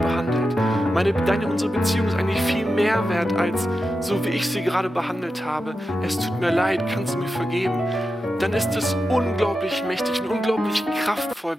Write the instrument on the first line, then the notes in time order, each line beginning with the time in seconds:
grand piano
Already playing: E2
0.00 E4 G#4
0.27 B2 D4 F#4
0.43 G#4
0.57 A2 C#4 A4
0.72 G2
0.85 F#2
1.15 E2 B3
1.30 A3
1.44 G2 C#4
1.61 B3
1.76 F#2 A3
2.35 E2 B3 G4 E5
2.48 C#4
2.65 G2 B3 D5
2.79 A3
2.94 A2 G3 C#5
3.10 F#3
3.25 G2 G3 B4
3.38 A3
3.53 F#2 A#3 F#4 A#4
3.82 E2 E5
4.10 B2 B3 D4 D5
4.26 C#4
4.40 D4
4.55 E4
4.70 F#4
4.99 D4
5.12 C#4
5.28 B3
5.59 A3
5.74 G3
5.88 F#2 F#4
6.03 G2
6.18 A2 F#5
6.32 B2
6.48 G2 E4 E5
6.77 A2 D5
6.92 B2
7.07 C#3 F4 C#5
7.35 B2 G#5
7.65 A#2 F#4 F#5
7.79 E5
7.94 D5
8.23 G2 A#4 C#5
8.39 F#2
8.53 A#2 C#4 E5
8.67 G2
8.82 F#2 D4 D5
9.12 E4
9.26 F#4
9.40 E4 C#5
9.55 D5
9.71 C#4 E5
9.84 F#5
9.99 B3 D5
10.30 A3 E5
10.44 F#5
10.57 G#3 D#4 G#5
10.86 D#4 F#5
11.17 C#4 F5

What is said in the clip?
behandelt. Meine, deine, unsere Beziehung ist eigentlich viel mehr wert als so, wie ich sie gerade behandelt habe. Es tut mir leid, kannst du mir vergeben? Dann ist es unglaublich mächtig und unglaublich kraftvoll,